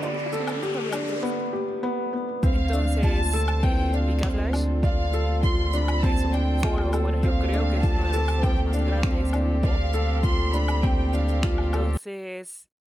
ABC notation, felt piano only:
X:1
M:4/4
L:1/8
Q:1/4=100
K:Ddor
V:1 name="Felt piano"
d A G D B, G B, B, | C D F A C D C D | d A F D C D F A | C D F A C D C D |
d A F D C D F A |]